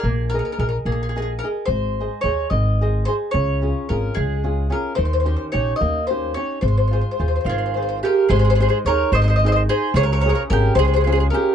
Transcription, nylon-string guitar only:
X:1
M:6/8
L:1/8
Q:3/8=73
K:Ab
V:1 name="Nylon-string guitar"
B, [ABe] [ABe] B, [ABe] [ABe] | A, [Ace] [Ace] E, [Ace] [Ace] | D, [DFA] [DFA] A, [DFA] [DFA] | E, [DEG] [DEG] B, [DEG] [DEG] |
A, [FAc] [FAc] E, [FAc] [FAc] | A, [EAc] [EAc] E, [EAc] [EAc] | D, [DFA] [DFA] A, [DFA] [DFA] |]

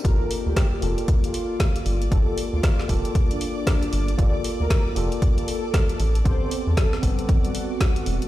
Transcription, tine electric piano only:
X:1
M:4/4
L:1/8
Q:"Swing 16ths" 1/4=116
K:Gm
V:1 name="Tine electric piano"
[B,FGA]3 [B,FGA]4- [B,FGA] | [B,FGA]3 [B,FGA]4- [B,FGA] | [B,FGA]3 [B,FGA]4 z | [=B,CGA]3 [G,B,CA]4- [G,B,CA] |]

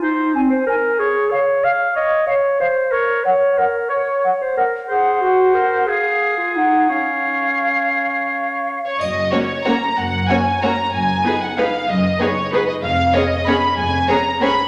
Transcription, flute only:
X:1
M:3/4
L:1/8
Q:1/4=184
K:Db
V:1 name="Flute"
z2 a2 a2 | z2 f2 f2 | z2 f2 f2 | z2 g2 g2 |
z2 g2 g2 | g2 g4 | f4 g2 | f6- |
f4- f z | [K:F#] z6 | z6 | z6 |
z6 | z6 | z6 |]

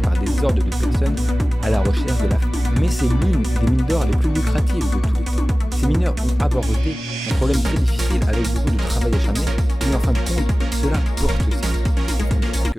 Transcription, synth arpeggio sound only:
X:1
M:4/4
L:1/16
Q:1/4=132
K:Bbphr
V:1 name="Synth arpeggio sound"
=B, B, =D B, =A, B, B, D B, A, B, B, D B, A, B, | =B, =D B, =A, B, B, D B, A, B, B, D B, A, B, B, | =D =B, =A, B, B, D B, A, B, B, D B, A, B, B, D | =B, =A, B, B, =D B, A, B, B, D _D D z4 |
B, D B, A, B, B, D B, A, B, B, D B, A, B, B, | D B, A, B, B, D B, A, B, B, D B, A, B, B, D | B, A, B, B, D B, A, B, B, D B, A, B, B, D B, |]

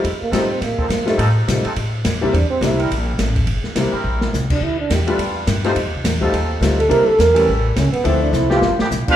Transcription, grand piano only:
X:1
M:4/4
L:1/8
Q:"Swing" 1/4=210
K:Cmix
V:1 name="Grand piano"
z2 [G,A,C_EF] z4 [G,A,CEF] | z2 [G,A,C_EF] z4 [G,B,CD=E] | z2 [G,B,CDE] z4 z | z2 [G,B,CDE] z4 z |
z3 [G,A,=B,DF] z3 [G,A,C_EF] | z3 [G,A,C_EF] z2 [G,A,CEF] z | [G,B,CDE] z2 [E,G,A,_DE] z4 | [F,A,CDE]3 [G,A,=B,DG] z4 |]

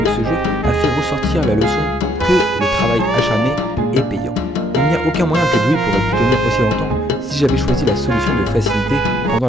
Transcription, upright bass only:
X:1
M:4/4
L:1/8
Q:1/4=153
K:Ablyd
V:1 name="Upright bass" clef=bass
A,,,3 E,,3 _D,,2- | _D,,3 F,,3 B,,,2- | B,,,3 B,,3 E,,2- | E,,3 B,,,3 A,,,2- |
A,,,3 E,,3 _D,,2- | _D,,3 A,,,3 B,,,2 |]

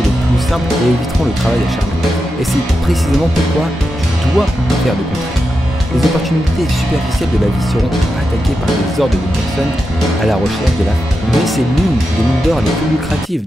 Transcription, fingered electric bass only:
X:1
M:4/4
L:1/16
Q:"Swing" 1/4=90
K:Ador
V:1 name="Fingered electric bass" clef=bass
B,,,2 z E,2 z E,, z B,,,2 z E,,2 z B,,, z | E,,3 E,,2 z D,2 E,,2 z B,,,2 z E, z | B,,,2 z E,2 z E,, z B,,,2 z E,, B,,,2 A,,,2 | A,,,3 A,,,2 z F,,2 A,,,2 z E,,2 z A,, z |
E,,2 z A,,2 z A,,, z E,,2 z A,,,2 z F,,, z |]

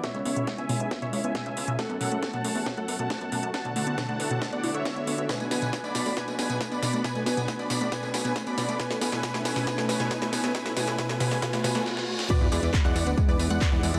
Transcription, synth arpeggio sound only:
X:1
M:4/4
L:1/16
Q:1/4=137
K:Bdor
V:1 name="Synth arpeggio sound"
B,, G, B, B,, G, B, B,, G, B, B,, G, B, B,, G, B, B,, | A, B, B,, A, B, B,, A, B, B,, A, B, B,, A, B, B,, A, | B, B,, A, B, B,, A, B, B,, A, B, E A, B, B, B, B | B,, A, B, B,, A, B, B,, A, B,, A, B, B,, A, B, B,, A, |
B,, A, B, B,, A, B, B,, A, B,, A, B, B,, A, B, B,, A, | B,, A, B, B,, B,, A, B, B,, B,, A, B, B,, B,, A, B, B,, | B,, A, B,, A, B,, A, B,, A, B,, A, B,, A, z4 | B, B G, B, B G, B, B G, B, B G, B, B G, B, |]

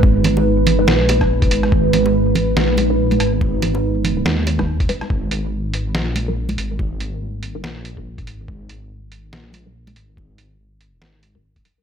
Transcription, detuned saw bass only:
X:1
M:4/4
L:1/8
Q:"Swing 16ths" 1/4=142
K:G#m
V:1 name="Detuned saw bass" clef=bass
G,,,2 G,,,2 A,,,3 G,,, | G,,,4 A,,,3 G,,,- | G,,,2 G,,,2 D,,3 z | G,,,4 A,,,3 G,,,- |
G,,,2 G,,,2 A,,,3 G,,, | G,,,4 A,,,3 G,,,- | G,,,2 G,,,2 G,,,3 z |]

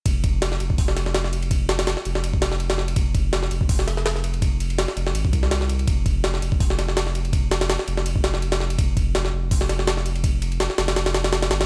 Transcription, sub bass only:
X:1
M:4/4
L:1/8
Q:"Swing 16ths" 1/4=165
K:Cm
V:1 name="Sub bass" clef=bass
F,,,3 F,,,4- F,,,- | F,,,2 z F,,,4- F,,, | F,,,3 F,,,4- F,,,- | F,,,2 z F,,, A,,, C,,3 |
F,,,3 F,,,4- F,,,- | F,,,2 z F,,,4- F,,, | F,,,3 F,,,4- F,,,- | F,,,2 z F,,,4 G,,, |]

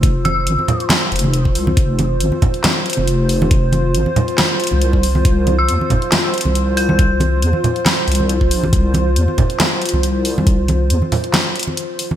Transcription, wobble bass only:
X:1
M:4/4
L:1/16
Q:"Swing 16ths" 1/4=138
K:Cphr
V:1 name="Wobble bass" clef=bass
F,,,4 A,,, z4 z F,,,4 C,,2 | F,,,4 A,,, z6 F,,,4- F,,,- | F,,,4 A,,, z6 C,,4- C,, | C,,4 =E,, z6 C,,4- C,,- |
C,,4 =E,, z4 z C,,4 B,,,2 | C,,4 =E,, z6 C,,4- C,,- | C,,4 =E,, z8 z3 |]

